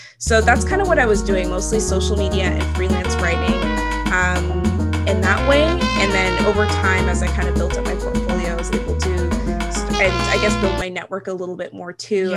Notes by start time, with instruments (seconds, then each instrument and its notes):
0.26 fingered electric bass D#2, high conga, maracas
0.41 grand piano F#3 F#4 A#4, high conga, maracas
0.55 high conga, maracas
0.70 fingered electric bass A#1, grand piano D#3 D#4 D#5, maracas
0.84 grand piano F#3 F#4 A#4, high conga, maracas
1.00 grand piano F#3 F#4 A#4, high conga
1.14 fingered electric bass G#1, high conga, maracas
1.29 grand piano D#3 D#4 D#5, high conga, maracas
1.44 grand piano D#3 D#4 D#5, maracas
1.58 high conga, maracas
1.73 grand piano F#3 F#4 G#4, high conga, maracas
1.87 fingered electric bass D#2, grand piano F#3 F#4 G#4, high conga, maracas
2.02 high conga, maracas
2.16 grand piano D#3 D#4 D#5, high conga, maracas
2.31 fingered electric bass D#2, grand piano F#3 F#4 G#4, high conga, maracas
2.45 grand piano D#3 D#4 D#5, high conga, maracas
2.61 high bongo, high timbale, maracas
2.75 grand piano F#3 F#4, high bongo, high conga, high timbale, maracas
2.90 trumpet G#4, high bongo, high conga, maracas
3.04 fingered electric bass D#2, grand piano A#3 A#4, trumpet F#4, high timbale, maracas
3.18 grand piano F#3 F#4, trumpet F#4, high bongo, high conga, high timbale, maracas
3.33 grand piano A#3 A#4, high bongo, high conga
3.47 fingered electric bass G#1, high bongo, low bongo, high conga, high timbale, low timbale, maracas
3.51 trumpet C#5
3.62 grand piano D#3 D#4, trumpet B4, high bongo, high conga, high timbale, maracas
3.77 grand piano D#3 D#4, high bongo, maracas
3.91 high bongo, high conga, high timbale, maracas
4.06 grand piano F#3 F#4, high bongo, high conga, high timbale, maracas
4.21 fingered electric bass D#2, high conga, maracas
4.35 grand piano D#3 D#4, high bongo, high conga, high timbale, maracas
4.49 grand piano F#3 F#4, high bongo, high conga
4.64 fingered electric bass F2, high bongo, low bongo, high conga, high timbale, maracas
4.78 grand piano D#3 D#4, high bongo, high conga, maracas
4.93 high bongo, high conga, high timbale, maracas
5.08 grand piano A3 A4, high bongo, high conga, high timbale, maracas
5.23 trumpet G4, high bongo, high conga, maracas
5.37 fingered electric bass C2, grand piano C4 C5, trumpet F4, high timbale, maracas
5.52 grand piano A3 A4, high bongo, high conga, high timbale, maracas
5.66 grand piano C4 C5, trumpet F4, high bongo, high conga
5.80 fingered electric bass A#1, trumpet C5, high bongo, low bongo, high conga, high timbale, maracas
5.95 grand piano D#3 D#4, high bongo, high conga, high timbale, maracas
6.09 grand piano D#3 D#4, trumpet A#4, high bongo, maracas
6.25 trumpet A#4, high bongo, high conga, high timbale, maracas
6.39 grand piano G#3 G#4, high bongo, high conga, high timbale, maracas
6.54 fingered electric bass F2, trumpet G#4, high conga, maracas
6.69 grand piano D#3 D#4, high bongo, high conga, high timbale, maracas
6.83 grand piano G#3 G#4, trumpet A#4, high bongo, high conga, maracas
6.98 fingered electric bass C#2, high bongo, low bongo, high conga, high timbale, low timbale, maracas
7.12 grand piano F3 F4, high bongo, high conga, maracas
7.27 high bongo, high conga, high timbale, maracas
7.42 grand piano G#3 G#4, high bongo, high conga, high timbale, maracas
7.56 high bongo, high conga, maracas
7.70 fingered electric bass G#1, grand piano B3 B4, high timbale, maracas
7.85 grand piano G#3 G#4, high bongo, high conga, high timbale, maracas
8.00 grand piano B3 B4, high bongo, high conga, maracas
8.14 fingered electric bass G#1, high bongo, low bongo, high conga, high timbale, maracas
8.29 grand piano F#3 F#4, high bongo, high conga, high timbale, maracas
8.43 grand piano F#3 F#4, high bongo, high conga, maracas
8.59 high bongo, high conga, high timbale
8.73 grand piano B3 B4, high bongo, high conga, high timbale, maracas
8.88 fingered electric bass D#2, high conga, maracas
9.02 grand piano F#3 F#4, high bongo, high conga, high timbale, maracas
9.17 grand piano B3 B4, high bongo, high conga, maracas
9.31 fingered electric bass G#1, high bongo, low bongo, high conga, high timbale, low timbale, maracas
9.46 grand piano F3 F4, high bongo, high conga, maracas
9.60 high bongo, high conga, high timbale, maracas
9.75 grand piano G#3 G#4, high bongo, high conga, high timbale
9.90 trumpet G#4, high bongo, high conga, maracas
10.04 fingered electric bass B1, grand piano B3 B4, trumpet F4, high timbale, maracas
10.19 grand piano G#3 G#4, high bongo, high conga, high timbale, maracas
10.33 grand piano B3 B4, high bongo, high conga, maracas
10.48 fingered electric bass A#1, high bongo, low bongo, high conga, high timbale, maracas
10.63 grand piano F3 F4, trumpet D4, high bongo, high conga, high timbale, maracas
10.78 grand piano F3 F4, high bongo, high conga, maracas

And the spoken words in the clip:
So that's kind of what i was doing mostly social media and freelance writing. Um, in that way and then over time as i kind of built up my portfolio i was able to st- and i guess build my network a little bit more too yeah.